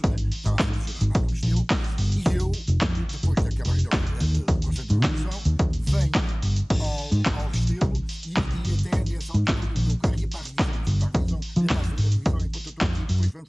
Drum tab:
CC |----------------|----------------|----------------|x---------------|
HH |xxoxxxoxxxoxxxox|xxoxxxoxxxoxxxox|xxoxxxoxxxoxxxox|xxoxxxoxxxoxxxox|
SH |xxxxxxxxxxxxxxxx|xxxxxxxxxxxxxxxx|xxxxxxxxxxxxxxxx|xxxxxxxxxxxxxxxx|
CP |----x-------x---|----x-------x---|----x-------x---|----x-------x---|
SD |----o-------o---|----o-------o---|----o-------o---|----o-------o---|
BD |o---o---o---o---|o---o---o---o---|o---o---o---o---|o---o---o---o---|

CC |----------------|----------------|
HH |xxoxxxoxxxoxxxox|xxoxxxoxxxoxxxox|
SH |xxxxxxxxxxxxxxxx|xxxxxxxxxxxxxxxx|
CP |----x-------x---|----x-------x---|
SD |----o-------o---|----o-------o---|
BD |o---o---o---o---|o---o---o---o---|